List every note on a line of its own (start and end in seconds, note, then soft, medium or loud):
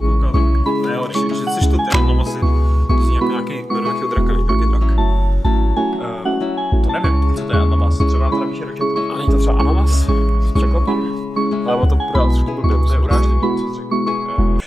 0.00 0.28 A1 medium
0.00 1.94 C#3 medium
0.00 0.34 G#3 medium
0.00 0.33 C#4 medium
0.00 0.35 E4 medium
0.00 0.15 C#6 medium
0.34 0.62 B1 medium
0.34 0.51 G#3 medium
0.34 0.65 G#3 medium
0.34 0.52 C#4 medium
0.34 1.29 C#4 medium
0.34 0.52 E4 medium
0.34 1.30 E4 medium
0.34 0.52 G#4 medium
0.34 0.62 C#6 medium
0.66 0.83 G#3 loud
0.66 1.29 G#3 medium
0.66 0.83 C#4 medium
0.66 0.84 E4 medium
0.66 0.84 G#4 loud
0.66 0.81 B5 medium
1.14 1.30 G#3 medium
1.14 1.31 C#4 medium
1.14 1.31 E4 medium
1.14 1.31 G#4 medium
1.14 1.28 C#6 medium
1.30 4.80 G#3 medium
1.30 2.01 C#4 medium
1.30 2.26 E4 medium
1.47 1.60 F#5 medium
1.61 1.76 C#2 medium
1.61 1.79 G#3 medium
1.61 1.79 C#4 medium
1.61 1.79 E4 medium
1.61 1.79 G#4 medium
1.79 1.92 G#5 medium
1.93 2.22 B1 loud
1.93 4.49 B2 medium
1.93 2.38 G#3 medium
1.93 2.38 B3 medium
1.93 2.38 E4 medium
1.93 2.38 F#4 loud
1.93 2.09 B5 loud
2.25 2.88 B3 medium
2.25 2.90 E4 medium
2.25 2.89 G#4 medium
2.42 2.84 C#2 medium
2.42 2.58 G#3 medium
2.42 2.58 B3 medium
2.42 2.58 E4 medium
2.42 2.58 F#4 medium
2.42 2.70 C#6 medium
2.89 3.17 B1 loud
2.89 3.07 G#3 medium
2.89 3.07 B3 medium
2.89 3.20 B3 medium
2.89 3.07 E4 medium
2.89 3.85 E4 medium
2.89 3.07 F#4 medium
2.89 3.85 G#4 medium
2.89 3.17 C#6 medium
3.21 3.39 G#3 loud
3.21 3.39 B3 medium
3.21 3.84 B3 medium
3.21 3.39 E4 medium
3.21 3.39 F#4 loud
3.21 3.36 B5 medium
3.70 3.86 G#3 medium
3.70 3.86 B3 medium
3.70 3.86 E4 medium
3.70 3.86 F#4 medium
3.70 3.83 C#6 medium
3.85 4.56 B3 medium
3.85 4.82 E4 medium
3.85 4.56 G#4 medium
3.85 4.31 C#6 medium
4.17 4.50 E1 medium
4.17 4.34 G#3 medium
4.17 4.35 B3 medium
4.17 4.35 E4 medium
4.17 4.35 F#4 medium
4.49 4.99 A1 medium
4.49 4.94 A3 medium
4.49 4.94 C#4 medium
4.49 4.94 E4 medium
4.49 4.94 F#4 loud
4.49 4.64 C#6 loud
4.81 5.43 F#3 medium
4.81 5.45 C#4 medium
4.81 5.45 E4 medium
4.97 5.39 F#1 medium
4.97 5.13 A3 medium
4.97 5.13 C#4 medium
4.97 5.14 E4 medium
4.97 5.14 F#4 medium
4.97 5.26 A5 medium
5.44 5.73 G#1 loud
5.44 5.75 F#3 medium
5.44 5.62 A3 medium
5.44 5.62 C#4 medium
5.44 6.40 C#4 medium
5.44 5.62 E4 medium
5.44 6.41 E4 medium
5.44 5.62 F#4 medium
5.44 5.73 A5 medium
5.76 6.39 F#3 medium
5.76 5.94 A3 loud
5.76 5.94 C#4 medium
5.76 5.94 E4 medium
5.76 5.94 F#4 loud
5.76 5.91 G#5 medium
6.25 6.41 A3 medium
6.25 6.41 C#4 medium
6.25 6.41 E4 medium
6.25 6.41 F#4 medium
6.25 6.39 F#5 medium
6.40 7.11 F#3 medium
6.40 7.36 C#4 medium
6.40 7.37 E4 medium
6.57 6.71 G#5 medium
6.72 6.87 A1 medium
6.72 6.90 A3 medium
6.72 6.90 C#4 medium
6.72 6.90 E4 medium
6.72 6.90 F#4 medium
6.89 7.02 A5 medium
7.04 7.32 C#2 loud
7.04 9.58 C#3 medium
7.04 7.49 G#3 medium
7.04 7.49 C#4 medium
7.04 7.49 E4 medium
7.04 7.49 G#4 loud
7.04 7.19 C#6 loud
7.36 8.00 G#3 medium
7.36 7.99 C#4 medium
7.36 8.01 E4 medium
7.53 7.94 D#2 loud
7.53 7.69 G#3 medium
7.53 7.69 C#4 medium
7.53 7.69 E4 medium
7.53 7.69 G#4 medium
7.53 7.81 C#6 medium
7.99 8.28 C#2 medium
7.99 8.17 G#3 medium
7.99 8.31 G#3 medium
7.99 8.17 C#4 medium
7.99 8.95 C#4 medium
7.99 8.18 E4 medium
7.99 8.97 E4 medium
7.99 8.18 G#4 medium
7.99 8.28 C#6 medium
8.31 8.49 G#3 loud
8.31 8.95 G#3 medium
8.31 8.49 C#4 medium
8.31 8.50 E4 medium
8.31 8.50 G#4 loud
8.31 8.47 B5 medium
8.80 8.96 G#3 medium
8.80 8.96 C#4 medium
8.80 8.97 E4 medium
8.80 8.97 G#4 medium
8.80 8.94 C#6 medium
8.96 9.91 G#3 medium
8.96 9.91 C#4 medium
8.96 9.92 E4 medium
8.96 9.42 C#6 medium
9.27 9.61 G#1 medium
9.27 9.45 G#3 medium
9.27 9.45 C#4 medium
9.27 9.45 E4 medium
9.27 9.45 G#4 medium
9.59 10.02 C#2 loud
9.59 12.15 C#3 medium
9.59 10.04 G#3 medium
9.59 10.04 C#4 medium
9.59 10.04 E4 medium
9.59 10.04 G#4 loud
9.59 9.74 C#6 loud
9.91 10.55 G#3 medium
9.91 10.55 C#4 medium
9.91 10.56 E4 medium
10.08 10.50 A1 loud
10.08 10.24 G#3 medium
10.08 10.24 C#4 medium
10.08 10.24 E4 medium
10.08 10.24 G#4 medium
10.08 10.36 C#6 medium
10.55 10.83 B1 medium
10.55 10.73 G#3 medium
10.55 10.87 G#3 medium
10.55 10.73 C#4 medium
10.55 11.51 C#4 medium
10.55 10.73 E4 medium
10.55 11.52 E4 medium
10.55 10.73 G#4 medium
10.55 10.83 C#6 medium
10.87 11.05 G#3 loud
10.87 11.51 G#3 medium
10.87 11.05 C#4 medium
10.87 11.05 E4 medium
10.87 11.05 G#4 loud
10.87 11.02 B5 medium
11.36 11.52 G#3 medium
11.36 11.52 C#4 medium
11.36 11.52 E4 medium
11.36 11.52 G#4 medium
11.36 11.49 C#6 medium
11.51 14.60 G#3 medium
11.51 12.22 C#4 medium
11.51 12.47 E4 medium
11.68 11.81 F#5 medium
11.83 11.98 C#2 medium
12.00 12.13 G#5 medium
12.15 12.43 B1 loud
12.15 14.60 B2 medium
12.15 12.60 G#3 medium
12.15 12.60 B3 medium
12.15 12.60 E4 medium
12.15 12.60 F#4 loud
12.15 12.30 B5 loud
12.47 13.10 B3 medium
12.47 13.11 E4 medium
12.47 13.11 G#4 medium
12.63 13.05 C#2 medium
12.63 12.79 G#3 medium
12.63 12.79 B3 medium
12.63 12.80 E4 medium
12.63 12.80 F#4 medium
12.63 12.92 C#6 medium
13.10 13.39 B1 loud
13.10 13.28 G#3 medium
13.10 13.28 B3 medium
13.10 13.41 B3 medium
13.10 13.28 E4 medium
13.10 14.06 E4 medium
13.10 13.28 F#4 medium
13.10 14.06 G#4 medium
13.10 13.39 C#6 medium
13.42 13.60 G#3 loud
13.42 13.60 B3 medium
13.42 14.05 B3 medium
13.42 13.60 E4 medium
13.42 13.60 F#4 loud
13.42 13.57 B5 medium
13.91 14.07 G#3 medium
13.91 14.07 B3 medium
13.91 14.07 E4 medium
13.91 14.07 F#4 medium
13.91 14.05 C#6 medium
14.06 14.60 B3 medium
14.06 14.60 E4 medium
14.06 14.60 G#4 medium
14.06 14.52 C#6 medium
14.38 14.60 E1 medium
14.38 14.56 G#3 medium
14.38 14.56 B3 medium
14.38 14.56 E4 medium
14.38 14.56 F#4 medium